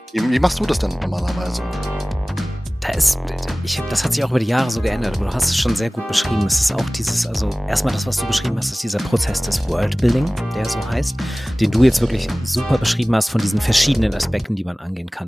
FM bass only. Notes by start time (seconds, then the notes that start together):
1.02 G1
2.29 G1
3.49 F1
4.04 A#1
5.42 F1
6.25 F1
6.70 C2
7.07 A#1
7.90 G1
8.45 C2
9.82 G1
10.37 A#1
10.92 C2
12.30 F1
12.85 A#1
14.23 F1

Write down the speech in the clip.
Wie, wie machst du das denn normalerweise? Da ist, ich, das hat sich auch über die Jahre so geändert, aber du hast es schon sehr gut beschrieben. Es ist auch dieses, also erstmal das, was du beschrieben hast, ist dieser Prozess des Worldbuilding, der so heißt, den du jetzt wirklich super beschrieben hast von diesen verschiedenen Aspekten, die man angehen kann,